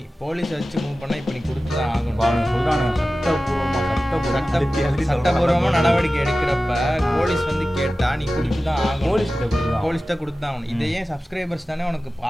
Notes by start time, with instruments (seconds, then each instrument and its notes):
0.43 snare
0.60 snare
0.77 snare
1.10 snare
1.27 snare
1.44 fingered electric bass D#2, closed hi-hat
1.70 tonewheel organ D#4 F#4 A#4 D#5, clean electric guitar F#4 A#4 D#5, closed hi-hat, tambourine
1.94 fingered electric bass C#2, kick, cross-stick, closed hi-hat
2.21 tonewheel organ D#4 F#4 A#4 D#5, tenor saxophone F4, clean electric guitar F#4 A#4 D#5, closed hi-hat, tambourine
2.45 fingered electric bass B1, tenor saxophone F#4, muted clean electric guitar stroke, closed hi-hat
2.71 tonewheel organ D#4 F#4 B4 D#5, clean electric guitar F#4 B4 D#5, closed hi-hat, tambourine
2.95 fingered electric bass F1, tenor saxophone D#4, kick, cross-stick, closed hi-hat
3.22 tenor saxophone C#4, tonewheel organ D#4 F#4 B4 D#5, clean electric guitar F#4 B4 D#5, closed hi-hat, tambourine
3.46 fingered electric bass F#1, closed hi-hat
3.72 tonewheel organ C#4 F#4 A#4 C#5, clean electric guitar F#4 A#4 C#5, closed hi-hat, tambourine
3.97 fingered electric bass A#1, kick, cross-stick, closed hi-hat
4.23 tonewheel organ C#4 F#4 A#4 C#5, clean electric guitar F#4 A#4 C#5, closed hi-hat, tambourine
4.46 fingered electric bass C#2, muted clean electric guitar stroke, closed hi-hat
4.73 tonewheel organ C#4 F4 G#4 C#5, clean electric guitar F4 G#4 C#5, closed hi-hat, tambourine
4.98 fingered electric bass C#2, kick, cross-stick, closed hi-hat
5.23 tonewheel organ C#4 F4 G#4 C#5, clean electric guitar F4 G#4 C#5, closed hi-hat, tambourine
5.48 fingered electric bass D#2, closed hi-hat
5.74 tonewheel organ D#4 F#4 A#4 D#5, clean electric guitar F#4 A#4 D#5, tenor saxophone A#4, closed hi-hat, tambourine
5.98 fingered electric bass C#2, kick, cross-stick, closed hi-hat
6.24 tonewheel organ D#4 F#4 A#4 D#5, clean electric guitar F#4 A#4 D#5, tenor saxophone F#4, closed hi-hat, tambourine
6.49 fingered electric bass B1, muted clean electric guitar stroke, closed hi-hat
6.75 tonewheel organ D#4 F#4 B4 D#5, clean electric guitar F#4 B4 D#5, closed hi-hat, tambourine
6.99 fingered electric bass F1, tenor saxophone G#4, kick, cross-stick, closed hi-hat
7.25 tonewheel organ D#4 F#4 B4 D#5, clean electric guitar F#4 B4 D#5, tenor saxophone A#4, closed hi-hat, tambourine
7.49 fingered electric bass F#1, closed hi-hat
7.76 tonewheel organ C#4 F#4 A#4 C#5, clean electric guitar F#4 A#4 C#5, closed hi-hat, tambourine
7.99 fingered electric bass A#1, kick, cross-stick, closed hi-hat
8.27 tonewheel organ C#4 F#4 A#4 C#5, clean electric guitar F#4 A#4 C#5, closed hi-hat, tambourine
8.51 fingered electric bass C#2, snare
8.77 tonewheel organ C#4 F4 G#4 C#5, clean electric guitar F4 G#4 C#5, tambourine
8.84 snare
9.01 fingered electric bass A#1, kick, snare
9.18 snare
9.28 tonewheel organ C#4 F4 A#4 C#5, clean electric guitar F4 A#4 C#5, tambourine
9.51 fingered electric bass D#2, tonewheel organ D#4 F#4 A#4 D#5, clean electric guitar F#4 A#4 D#5, tenor saxophone D#5, kick, crash, tambourine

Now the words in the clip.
போலீஸ் வச்சு மூவ் பண்ணா இப்போ நீ கொடுத்து தான் ஆகணும் அவனுங்க சொல்றானுங்க சட்டபூர்வமா சட்டபூர்வமா சட்ட- அழுத்தி அழுத்தி சட்டபூர்வமா சொல்றானுங்க. நடவடிக்கை எடுக்கிறப்ப போலீஸ் வந்து கேட்டா நீ கொடுத்து தான் ஆகணும். போலீஸ் கிட்ட போலீஸ் தான் கொடுத்து தான் ஆகணும். இதே ஏன் சப்ஸ்கிரைபர்ஸ் தானே உனக்கு